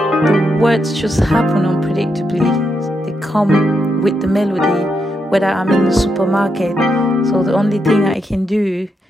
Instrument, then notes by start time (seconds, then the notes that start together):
synth keys
Already playing: D#3 G#3 C4 G4 G#4 A#4 C5 D5 D#5 F5
0.12 D#4 G#4
0.22 D#3 A#3 D4
0.27 F#4
0.33 G4
1.31 D#3 G#3 C4
1.36 F4
2.40 D#3 A#3 C4
2.45 G4
3.49 D#3 G#3 C4
3.54 G4
4.58 D#3 A#3 D4
4.63 G4
5.67 D#3 G#3 C4
5.73 F4
6.77 D#3 A#3 C4
6.82 G4
7.86 D#3 G#3 C4
7.91 G4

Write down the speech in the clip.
the words just happen unpredictably. They come with the melody, whether I'm in the supermarket. So the only thing I can do